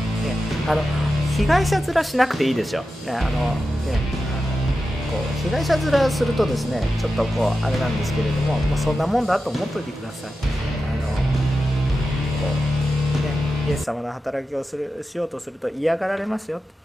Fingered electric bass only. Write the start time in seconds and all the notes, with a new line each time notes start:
Already playing: A1
0.50 D1
3.21 D1
3.50 D1
3.94 C2
4.68 D1
6.49 D1
6.83 A1
7.72 D1
10.43 D1
10.71 D1
11.17 C2
11.90 D1
13.71 D1